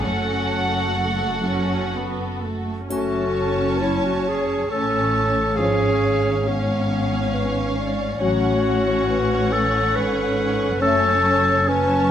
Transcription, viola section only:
0.03 0.90 A3 soft
0.03 0.88 C#4 soft
0.99 1.44 A3 soft
1.47 1.95 C#4 soft
1.95 2.43 B3 soft
2.43 2.91 A3 soft
2.90 4.66 C#4 soft
4.69 5.55 C#4 soft
5.57 6.46 C#4 soft
6.48 8.18 C#4 soft
8.21 10.77 C#4 soft
10.80 11.66 C#4 soft
11.67 12.11 C#4 soft

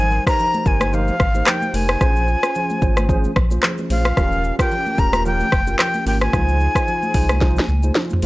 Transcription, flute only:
0.00 0.24 G#5 loud
0.28 0.69 A#5 loud
0.67 0.96 G#5 loud
0.94 1.50 F5 loud
1.48 1.77 G5 loud
1.75 3.37 G#5 loud
3.91 4.56 F5 loud
4.60 5.01 G5 loud
4.99 5.26 A#5 loud
5.27 5.76 G5 loud
5.80 6.05 G5 loud
6.07 6.21 G5 medium
6.22 7.92 G#5 loud

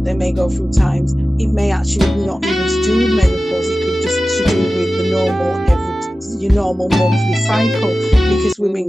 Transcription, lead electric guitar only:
2.43 3.21 F#4 medium
3.24 4.03 A4 medium
4.07 4.45 B4 medium
4.48 5.26 A4 medium
6.92 7.11 A5 medium
7.13 7.32 G5 medium
7.33 7.52 E5 medium
7.54 7.72 C5 medium
7.75 8.13 A4 medium
8.16 8.53 F#4 medium

